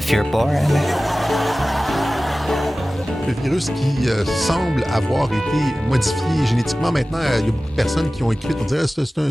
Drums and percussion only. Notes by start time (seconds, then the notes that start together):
0.10 high conga, high timbale, short guiro
0.25 high timbale, short guiro
0.39 high conga, low conga, high timbale, long guiro
0.69 high conga, high timbale, low timbale, short guiro
0.84 high timbale, short guiro
0.99 high conga, high timbale, long guiro
1.14 high conga
1.29 high conga, high timbale, short guiro
1.44 high timbale, short guiro
1.59 high conga, low conga, high timbale, long guiro
1.89 high conga, low conga, high timbale, low timbale, short guiro
2.04 high timbale, short guiro
2.18 high conga, high timbale, long guiro
2.48 high conga, high timbale, short guiro
2.63 high timbale, short guiro
2.78 high conga, low conga, high timbale, long guiro
2.92 high conga
3.07 high conga, high timbale, low timbale, short guiro
3.23 high timbale, short guiro
3.37 high conga, high timbale, long guiro
3.52 high conga
3.67 high conga, low timbale, short guiro
3.82 short guiro
3.97 high conga, low conga, low timbale, long guiro
4.11 low timbale
4.26 high conga, low conga, short guiro
4.41 low timbale, short guiro
4.56 high conga, long guiro
4.71 high conga
4.86 high conga, short guiro
5.02 short guiro
5.16 high conga, long guiro
5.31 high conga
5.46 high conga, short guiro
5.61 short guiro
5.76 high conga, long guiro
5.91 high conga
6.06 high conga, short guiro
6.21 short guiro
6.36 high conga, long guiro
6.50 high conga
6.65 high conga, short guiro
6.80 short guiro
6.95 high conga, long guiro
7.10 high conga
7.25 high conga, short guiro
7.40 short guiro
7.55 high conga, long guiro
7.85 high conga, short guiro
8.00 short guiro
8.14 high conga, long guiro
8.44 high conga, short guiro
8.59 short guiro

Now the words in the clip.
fear porn. Le virus qui euh, semble avoir été modifié génétiquement. Maintenant, il y a beaucoup de personnes qui ont écrit, on dirait c'est, c'est, un,